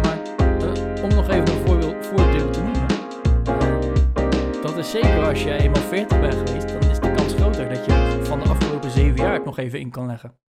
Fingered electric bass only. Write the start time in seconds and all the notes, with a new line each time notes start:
0.40 F1
1.32 F1
2.18 A#1
2.75 C2
3.26 A#1
3.61 C2
4.18 C2
5.03 F1
5.60 G#1
6.11 F1
7.03 F1
7.89 A#1
8.45 C2
8.97 A#1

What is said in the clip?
Maar uh, om nog even een voorbeeld, voordeel te noemen. Uh, dat is zeker als je eenmaal 40 bent geweest, dan is de kans groter dat je van de afgelopen zeven jaar het nog even in kan leggen.